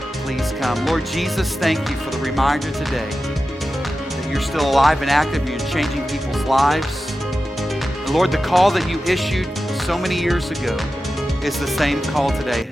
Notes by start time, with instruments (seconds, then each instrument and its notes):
Already playing: electric grand piano G#2 C4 D#4 G#4 D#5, string machine G#4 C5 D#5 C6
0.01 alto saxophone G#4, synth arpeggio sound C5, closed hi-hat
0.14 picked electric bass C2, synth arpeggio sound G#3, alto saxophone G#3, open hi-hat, cabasa
0.26 picked electric bass C2, alto saxophone G#3, synth arpeggio sound D#4, closed hi-hat, cabasa
0.38 picked electric bass G#1, electric grand piano G#2 C4 D#4 G#4 C5, synth arpeggio sound G#3, alto saxophone D#4, string machine A#5, kick, closed hi-hat, cabasa
0.51 alto saxophone G#3, synth arpeggio sound D#4, closed hi-hat
0.63 picked electric bass G#1, synth arpeggio sound G#3, alto saxophone G#3, clap, open hi-hat, cabasa
0.76 picked electric bass G#1, alto saxophone F4, synth arpeggio sound G#4, open hi-hat, cabasa
0.88 picked electric bass G#1, alto saxophone G#3, synth arpeggio sound G#3, kick, clap, closed hi-hat, cabasa
1.01 alto saxophone G#3, synth arpeggio sound C5, closed hi-hat
1.13 picked electric bass G#1, alto saxophone G#3, synth arpeggio sound G#3, open hi-hat, cabasa
1.25 picked electric bass G#2, alto saxophone D#4, synth arpeggio sound D#4, closed hi-hat, cabasa
1.38 picked electric bass G#2, alto saxophone G#3, synth arpeggio sound G#3, kick, closed hi-hat, cabasa
1.50 alto saxophone G#3, synth arpeggio sound D#4, closed hi-hat
1.62 electric grand piano G#2 C4 D#4 G#4 D#5, picked electric bass G#2, alto saxophone G#3, synth arpeggio sound G#3, open hi-hat, cabasa
1.75 picked electric bass G#2, alto saxophone C#4, synth arpeggio sound G#4, closed hi-hat, cabasa
1.87 picked electric bass G#1, alto saxophone G#3, synth arpeggio sound G#3, kick, clap, closed hi-hat, cabasa
2.00 alto saxophone D#4, synth arpeggio sound C5, closed hi-hat
2.12 picked electric bass D#2, synth arpeggio sound G#3, alto saxophone G#3, open hi-hat, cabasa
2.24 picked electric bass G#1, alto saxophone G#3, synth arpeggio sound D#4, closed hi-hat, cabasa
2.37 picked electric bass C#2, electric grand piano C#3 G#3 C#4 D#4 G#4, synth arpeggio sound G#3, alto saxophone C#4, string machine C#5 C#6, kick, closed hi-hat, cabasa
2.49 alto saxophone C#3, synth arpeggio sound D#4, closed hi-hat
2.61 picked electric bass G#1, alto saxophone C#3, synth arpeggio sound G#3, open hi-hat, cabasa
2.74 picked electric bass C#2, alto saxophone D#4, synth arpeggio sound G#4, closed hi-hat, cabasa
2.86 picked electric bass C#2, alto saxophone C#3, synth arpeggio sound G#3, kick, clap, closed hi-hat, cabasa
2.99 alto saxophone C#3, synth arpeggio sound C#5, closed hi-hat
3.11 picked electric bass C#2, alto saxophone C#3, synth arpeggio sound G#3, open hi-hat, cabasa
3.23 picked electric bass C#2, alto saxophone C#4, synth arpeggio sound D#4, closed hi-hat, cabasa
3.36 picked electric bass C#2, alto saxophone C#3, synth arpeggio sound G#3, kick, closed hi-hat, cabasa
3.48 alto saxophone C#3, synth arpeggio sound D#4, closed hi-hat
3.61 picked electric bass C#2, electric grand piano C#3 G#3 C#4 D#4 A#4, alto saxophone C#3, synth arpeggio sound G#3, open hi-hat, cabasa
3.73 picked electric bass C#2, alto saxophone C4, synth arpeggio sound G#4, closed hi-hat, cabasa
3.86 picked electric bass D#2, alto saxophone C#3, synth arpeggio sound G#3, kick, clap, closed hi-hat, cabasa
3.98 alto saxophone C#4, synth arpeggio sound C#5, closed hi-hat
4.10 picked electric bass D#2, alto saxophone C#3, synth arpeggio sound G#3, open hi-hat, cabasa
4.23 picked electric bass D#2, alto saxophone C#3, synth arpeggio sound D#4, closed hi-hat, cabasa
4.35 picked electric bass C#2, electric grand piano C#3 G#3 C#4 D#4 G#4, synth arpeggio sound G#3, alto saxophone G#4, kick, closed hi-hat, cabasa
4.47 alto saxophone C#4, synth arpeggio sound D#4, closed hi-hat
4.60 picked electric bass C#2, synth arpeggio sound G#3, alto saxophone C#4, clap, open hi-hat, cabasa
4.72 picked electric bass C#2, synth arpeggio sound G#4, alto saxophone A#4, open hi-hat, cabasa
4.85 picked electric bass C#2, synth arpeggio sound G#3, alto saxophone C#4, kick, clap, closed hi-hat, cabasa
4.97 alto saxophone C#4, synth arpeggio sound C#5, closed hi-hat
5.10 picked electric bass C#2, synth arpeggio sound G#3, alto saxophone C#4, open hi-hat, cabasa
5.22 picked electric bass G#1, synth arpeggio sound D#4, alto saxophone G#4, closed hi-hat, cabasa
5.34 picked electric bass G#1, synth arpeggio sound G#3, alto saxophone C#4, kick, closed hi-hat, cabasa
5.47 alto saxophone C#4, synth arpeggio sound D#4, closed hi-hat
5.59 picked electric bass G#1, electric grand piano C#3 G#3 C#4 D#4 G#4, synth arpeggio sound G#3, alto saxophone C#4, open hi-hat, cabasa
5.71 picked electric bass G#1, alto saxophone F4, synth arpeggio sound G#4, closed hi-hat, cabasa
5.84 picked electric bass C#2, electric grand piano C#3 G#3 C#4 D#4 G#4, synth arpeggio sound G#3, alto saxophone C#4, kick, clap, closed hi-hat, cabasa
5.96 alto saxophone D#4, synth arpeggio sound C#5, closed hi-hat
6.09 picked electric bass G#1, synth arpeggio sound G#3, alto saxophone C#4, open hi-hat, cabasa
6.21 picked electric bass C#2, alto saxophone C#4, synth arpeggio sound D#4, closed hi-hat, cabasa
6.33 picked electric bass G#1, electric grand piano G#2 C4 D#4 G#4 C5, synth arpeggio sound G#3, alto saxophone G#4, string machine C5 C6, kick, closed hi-hat, cabasa
6.46 alto saxophone G#3, synth arpeggio sound D#4, closed hi-hat
6.58 picked electric bass D#2, alto saxophone G#3, synth arpeggio sound G#3, open hi-hat, cabasa
6.71 picked electric bass G#1, synth arpeggio sound G#4, alto saxophone A#4, closed hi-hat, cabasa
6.83 picked electric bass G#1, synth arpeggio sound G#3, alto saxophone G#3, kick, clap, closed hi-hat, cabasa
6.96 alto saxophone G#3, synth arpeggio sound C5, closed hi-hat
7.08 picked electric bass G#1, synth arpeggio sound G#3, alto saxophone G#3, open hi-hat, cabasa
7.20 picked electric bass G#1, synth arpeggio sound D#4, alto saxophone G#4, closed hi-hat, cabasa
7.33 picked electric bass G#1, synth arpeggio sound G#3, alto saxophone G#3, kick, closed hi-hat, cabasa
7.45 alto saxophone G#3, synth arpeggio sound D#4, closed hi-hat
7.57 picked electric bass G#1, electric grand piano G#2 C4 D#4 G#4 D#5, synth arpeggio sound G#3, alto saxophone G#3, open hi-hat, cabasa
7.70 picked electric bass G#1, alto saxophone G4, synth arpeggio sound G#4, closed hi-hat, cabasa
7.82 picked electric bass C2, synth arpeggio sound G#3, alto saxophone G#3, kick, clap, closed hi-hat, cabasa
7.95 alto saxophone G#4, synth arpeggio sound C5, closed hi-hat
8.07 picked electric bass C2, synth arpeggio sound G#3, alto saxophone G#3, open hi-hat, cabasa
8.19 picked electric bass C2, alto saxophone G#3, synth arpeggio sound D#4, closed hi-hat, cabasa
8.32 picked electric bass G#1, electric grand piano G#2 C4 D#4 G#4 C5, synth arpeggio sound G#3, alto saxophone D#4, kick, closed hi-hat, cabasa
8.44 alto saxophone G#3, synth arpeggio sound D#4, closed hi-hat
8.57 picked electric bass G#1, synth arpeggio sound G#3, alto saxophone G#3, clap, open hi-hat, cabasa
8.69 picked electric bass G#1, alto saxophone F4, synth arpeggio sound G#4, open hi-hat, cabasa
8.81 picked electric bass G#1, synth arpeggio sound G#3, alto saxophone G#3, kick, clap, closed hi-hat, cabasa
8.94 alto saxophone G#3, synth arpeggio sound C5, closed hi-hat
9.06 picked electric bass G#1, synth arpeggio sound G#3, alto saxophone G#3, open hi-hat, cabasa
9.19 picked electric bass G#2, alto saxophone D#4, synth arpeggio sound D#4, closed hi-hat, cabasa
9.31 picked electric bass G#2, alto saxophone G#3, synth arpeggio sound G#3, kick, closed hi-hat, cabasa
9.43 alto saxophone G#3, synth arpeggio sound D#4, closed hi-hat
9.56 electric grand piano G#2 C4 D#4 G#4 D#5, picked electric bass G#2, synth arpeggio sound G#3, alto saxophone G#3, open hi-hat, cabasa
9.68 picked electric bass G#2, alto saxophone C#4, synth arpeggio sound G#4, closed hi-hat, cabasa
9.81 picked electric bass G#1, synth arpeggio sound G#3, alto saxophone G#3, kick, clap, closed hi-hat, cabasa
9.93 alto saxophone D#4, synth arpeggio sound C5, closed hi-hat
10.05 picked electric bass D#2, synth arpeggio sound G#3, alto saxophone G#3, open hi-hat, cabasa
10.18 picked electric bass G#1, alto saxophone G#3, synth arpeggio sound D#4, closed hi-hat, cabasa
10.30 picked electric bass C#2, electric grand piano C#3 G#3 C#4 D#4 G#4, synth arpeggio sound G#3, alto saxophone G#4, string machine G#4 C#5 D#5 C#6, kick, closed hi-hat, cabasa
10.43 alto saxophone C#4, synth arpeggio sound D#4, closed hi-hat
10.55 picked electric bass G#1, synth arpeggio sound G#3, alto saxophone C#4, open hi-hat, cabasa
10.67 picked electric bass C#2, synth arpeggio sound G#4, alto saxophone A#4, closed hi-hat, cabasa
10.80 picked electric bass C#2, synth arpeggio sound G#3, alto saxophone C#4, kick, clap, closed hi-hat, cabasa
10.92 alto saxophone C#4, synth arpeggio sound C#5, closed hi-hat
11.05 picked electric bass C#2, synth arpeggio sound G#3, alto saxophone C#4, open hi-hat, cabasa
11.17 picked electric bass C#2, synth arpeggio sound D#4, alto saxophone G#4, closed hi-hat, cabasa
11.29 picked electric bass C#2, synth arpeggio sound G#3, alto saxophone C#4, kick, closed hi-hat, cabasa
11.42 alto saxophone C#4, synth arpeggio sound D#4, closed hi-hat
11.54 picked electric bass C#2, electric grand piano C#3 G#3 C#4 D#4 A#4, synth arpeggio sound G#3, alto saxophone C#4, open hi-hat, cabasa
11.67 picked electric bass C#2, alto saxophone G4, synth arpeggio sound G#4, closed hi-hat, cabasa
11.79 picked electric bass D#2, synth arpeggio sound G#3, alto saxophone C#4, kick, clap, closed hi-hat, cabasa
11.91 alto saxophone G#4, synth arpeggio sound C#5, closed hi-hat
12.04 picked electric bass D#2, synth arpeggio sound G#3, alto saxophone C#4, open hi-hat, cabasa
12.16 picked electric bass D#2, alto saxophone C#4, synth arpeggio sound D#4, closed hi-hat, cabasa
12.29 picked electric bass C#2, electric grand piano C#3 G#3 C#4 D#4 G#4, synth arpeggio sound G#3, alto saxophone D#4, kick, closed hi-hat, cabasa
12.41 alto saxophone G#3, synth arpeggio sound D#4, closed hi-hat
12.53 picked electric bass C#2, synth arpeggio sound G#3, alto saxophone G#3, clap, open hi-hat, cabasa